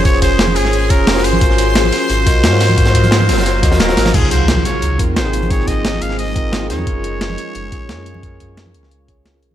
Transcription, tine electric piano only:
X:1
M:4/4
L:1/16
Q:1/4=176
K:Db
V:1 name="Tine electric piano"
[DFAc]8- [DFAc]2 [DFAd]3 [FGBc]3 | [FGBc]8- [FGBc]2 [FGBe]3 [FGBc]3 | [FGBc]8- [FGBc]2 [FGBe]3 [FGBc]3 | [C,EFA]8- [C,EFA]2 [CEFB]3 [CEFA]3 |
[CEFA]8- [CEFA]2 [CEFB]3 [CEFA]3 | [DFAB]8- [DFAB]2 [DFAd]3 [DFAB]3 | [DFAB]8- [DFAB]2 [DFAd]3 [DFAB]3 |]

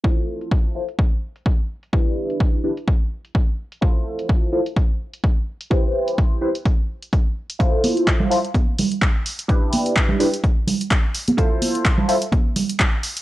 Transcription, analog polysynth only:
X:1
M:4/4
L:1/8
Q:"Swing 16ths" 1/4=127
K:Flyd
V:1 name="Analog polysynth"
[EFAc]3 [EFAc] z4 | [DEGB]3 [DEGB] z4 | [EFAc]3 [EFAc] z4 | [EGBc]3 [EGBc] z4 |
[EFAc]3 [EFAc] z4 | [DEGB]3 [DEGB] z4 | [EFAc]3 [EFAc] z4 |]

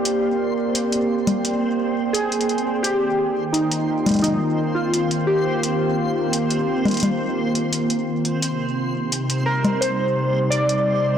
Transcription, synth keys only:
X:1
M:4/4
L:1/16
Q:1/4=86
K:Eblyd
V:1 name="Synth keys"
G12 _A4 | G4 E4 E3 F3 G2- | G12- G2 z2 | z6 B2 c4 d4 |]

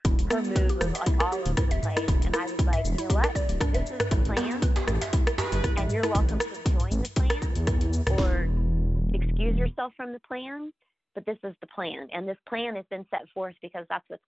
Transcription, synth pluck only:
X:1
M:4/4
L:1/16
Q:"Swing 16ths" 1/4=118
K:Em
V:1 name="Synth pluck"
E z B, z B G z e E z G z E e z E | E z E z E e z E G z d z D e z B | E z B, z B G z e E z G z E e z E | z16 |
E2 z12 z2 | z16 |]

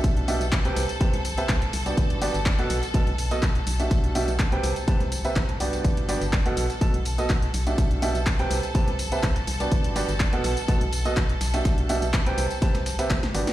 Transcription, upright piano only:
X:1
M:4/4
L:1/16
Q:1/4=124
K:Clyd
V:1 name="Upright piano"
[B,,DFGe]2 [B,,DFGe] z2 [C,CGBg]2 z [C,CGBa] z2 [C,CGBe] z3 [G,,B,FGd]- | [G,,B,FGd]2 [G,,B,FGd] z2 [B,,B,FAf]2 z [B,,B,FAa] z2 [B,,B,FA^d] z3 [B,,=DFGe]- | [B,,DFGe]2 [B,,DFGe] z2 [C,CGBg]2 z [C,CGBa] z2 [C,CGBe] z2 [G,,B,FGd]2- | [G,,B,FGd]2 [G,,B,FGd] z2 [B,,B,FAf]2 z [B,,B,FAa] z2 [B,,B,FA^d] z3 [B,,=DFGe]- |
[B,,DFGe]2 [B,,DFGe] z2 [C,CGBg]2 z [C,CGBa] z2 [C,CGBe] z3 [G,,B,FGd]- | [G,,B,FGd]2 [G,,B,FGd] z2 [B,,B,FAf]2 z [B,,B,FAa] z2 [B,,B,FA^d] z3 [B,,=DFGe]- | [B,,DFGe]2 [B,,DFGe] z2 [C,CGBg]2 z [C,CGBa] z2 [C,CGBe] z2 [G,,B,FGd]2 |]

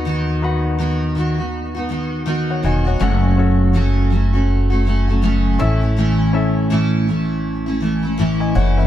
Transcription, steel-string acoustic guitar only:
X:1
M:4/4
L:1/16
Q:"Swing 16ths" 1/4=81
K:Alyd
V:1 name="Steel-string acoustic guitar"
[D,B,DF]4 [D,B,DF]2 [D,B,DF] [B,DF]2 [B,DF] [D,B,DF]2 [D,B,DF]2 [D,B,DF] [B,DF] | [F,,C,F,A,CF]4 [F,,C,F,A,CF]2 [F,A,CF] [F,A,CF]2 [F,A,CF] [F,A,CF] [F,A,CF] [F,,C,F,A,CF]2 [E,A,CE] [A,CE] | [A,,E,A,CE]4 [A,,E,A,CE]2 [E,A,CE]3 [A,CE] [E,A,CE] [A,CE] [A,,E,A,CE]2 [E,A,CE] [A,CE] |]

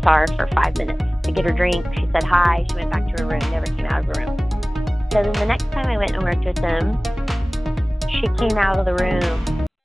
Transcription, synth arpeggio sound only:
X:1
M:4/4
L:1/16
Q:1/4=124
K:Ebm
V:1 name="Synth arpeggio sound"
E z E D G z E E g z E B B, z B D | E z E D G z E E g z B, D B, z E E | E z E D G z E E g z B, D B, z E E | E z E D G z E E g z B, D B, z E E |
E z E D G z E E g z B, D B, z E E |]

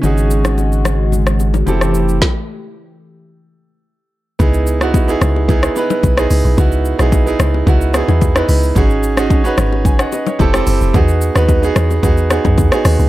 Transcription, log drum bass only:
X:1
M:4/4
L:1/16
Q:1/4=110
K:C#m
V:1 name="Log drum bass" clef=bass
z16 | z16 | C,,6 C,,4 z2 B,,,2 C,, B,,, | C,,3 B,,,3 C,,2 C,,3 E,,3 C,,2 |
G,,,6 G,,,4 z2 =F,,,2 ^F,,, =F,,, | E,,3 D,,3 E,,2 E,,3 F,, E,, z D,, C,, |]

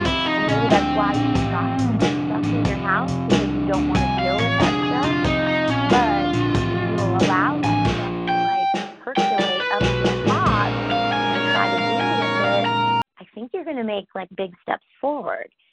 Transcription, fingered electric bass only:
X:1
M:4/4
L:1/8
Q:"Swing" 1/4=92
K:Bbmix
V:1 name="Fingered electric bass" clef=bass
F,,, B,,, D,, B,,, =A,,, A,,, F,,, A,,, | F,,, F,,, C,, D,, C,, =A,,, F,,, F,,, | F,,, B,,, D,, B,,, =A,,, A,,, F,,, A,,, | B,,, z4 z =B,,, =A,,, |
B,,,8 |]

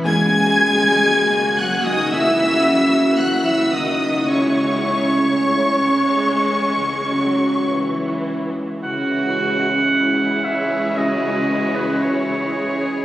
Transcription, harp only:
X:1
M:4/4
L:1/8
Q:1/4=56
K:C#m
V:1 name="Harp" clef=bass
(3F,, C, D, (3C, F C, (3F,, C ^A, (3C, F C, | (3C, G, A, (3G, E G, (3C, C D (3G, E G, | (3C, G, C (3E G E (3C, G, C (3E G E |]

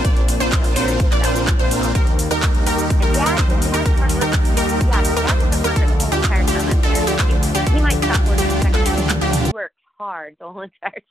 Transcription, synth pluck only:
X:1
M:4/4
L:1/16
Q:1/4=126
K:Eblyd
V:1 name="Synth pluck"
d z2 c3 c3 d c2 z c3 | B z2 B3 B3 B2 B c z2 B | B z2 B3 B3 B2 B c z2 B | A z2 G3 G3 A2 G c z2 G |
A z2 G3 G3 A G2 z G3 |]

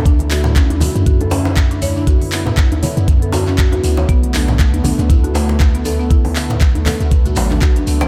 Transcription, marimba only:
X:1
M:4/4
L:1/16
Q:"Swing 16ths" 1/4=119
K:Bm
V:1 name="Marimba"
D z F z C D F z F A C z2 D c D | F z4 z c z2 A F C F F z c | B, z D z A, B, D z E F A, z2 B, A B, | E z4 z A z2 F F, D F D z B, |]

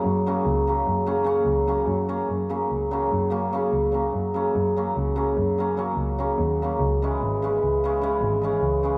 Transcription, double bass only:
X:1
M:11/8
L:1/8
Q:1/4=147
K:F#mix
V:1 name="Double bass" clef=bass
F,,2 C,,2 F,,3 C,,2 F,,2 | F,,2 C,,2 F,,3 C,,2 F,,2 | F,,2 C,,2 F,,3 C,,2 D,,2 | C,,2 G,,,2 C,,3 G,,,2 C,,2 |]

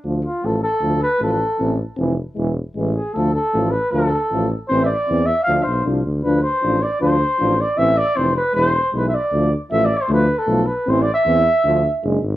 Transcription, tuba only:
X:1
M:2/4
L:1/8
Q:"Swing 16ths" 1/4=155
K:none
V:1 name="Tuba" clef=bass
D,,2 A,,,2 | D,,2 A,,,2 | A,,,2 F,,,2 | E,,,2 A,,,2 |
D,,2 A,,,2 | D,,2 A,,,2 | A,,,2 E,,2 | D,, B,,, C,, D,, |
D,,2 A,,,2 | D,,2 A,,,2 | A,,,2 F,,,2 | E,,,2 B,,,2 |
D,,2 A,,,2 | D,,2 B,,,2 | A,,,2 E,,2 | D,,2 ^F,,, ^G,,, |]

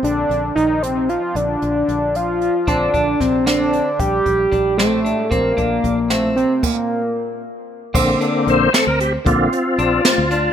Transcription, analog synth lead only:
X:1
M:5/8
L:1/8
Q:1/4=114
K:Bb
V:1 name="Analog synth lead"
D2 E C F | D3 F2 | D2 C D2 | G3 A,2 |
B,3 A, C | B,3 z2 | z4 z | z4 z |]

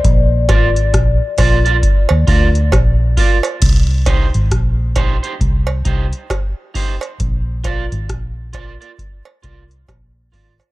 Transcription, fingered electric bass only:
X:1
M:4/4
L:1/16
Q:"Swing 16ths" 1/4=67
K:Cm
V:1 name="Fingered electric bass" clef=bass
B,,,2 A,,,2 B,,, z B,,,2 z E,, D,,2 B,,,2 z2 | C,,3 A,,, B,,,3 z C,,2 C,, z4 z | B,,,3 A,,, B,,,3 z3 C,,2 B,,,2 A,,, z |]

